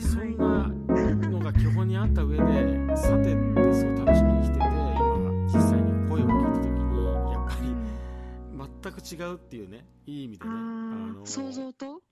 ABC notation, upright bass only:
X:1
M:4/4
L:1/8
Q:"Swing" 1/4=109
K:B
V:1 name="Upright bass" clef=bass
D,,2 C,,2 G,,2 =A,,2 | C,,4 G,,,4 | C,,4 F,,4 | B,,,8- |
B,,,8 |]